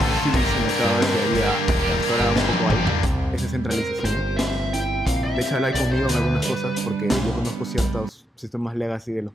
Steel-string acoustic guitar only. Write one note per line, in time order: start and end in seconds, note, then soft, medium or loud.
3.05 4.74 C3 medium
3.37 6.07 G3 medium
3.72 4.39 C4 medium
4.06 5.41 G4 medium
4.41 5.06 C4 medium
4.74 5.76 E4 medium
5.07 5.75 C4 medium
5.42 6.77 G4 medium
5.75 7.45 G2 medium
6.08 7.78 D3 medium
6.44 7.10 G3 medium
6.77 8.09 D4 medium
7.11 7.78 G3 medium
7.45 8.09 B3 medium
7.79 8.09 G3 medium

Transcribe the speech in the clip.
sí se notaba que había, hasta ahora un poco hay, esa centralización. De hecho, hablar conmigo en algunas cosas, porque yo conozco ciertos sistemas legacy de los